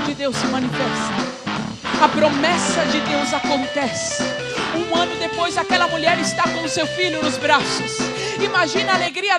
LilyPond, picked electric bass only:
\new Staff \with { instrumentName = "Picked electric bass" } { \clef bass \time 4/4 \key c \lydian \tempo 4 = 159 r8. d,,16 d,,8 d,,16 d,4 g,,16 r8. gis,,16 | d,,8 r16 d,,8. d,,16 a,,16 f,,16 d,,16 g,,8 f,,8 d,,8 | d,,8 d,,8 d,,4 d,,8 d,,8 c,8 c,8 | d,,8 d,,8 d,,8 d,,8 d,,8 d,,8 d,,8 d,8 |
c,8 c,8 c,4 c,8 c,8 a,,8 a,,8 | c,8 c,8 c,8 c,8 c,8 c,8 c,8 c,8 | }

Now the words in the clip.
de Deus se manifesta, a promessa de Deus acontece. Um ano depois, aquela mulher está com seu filho nos braços. Imagina a alegria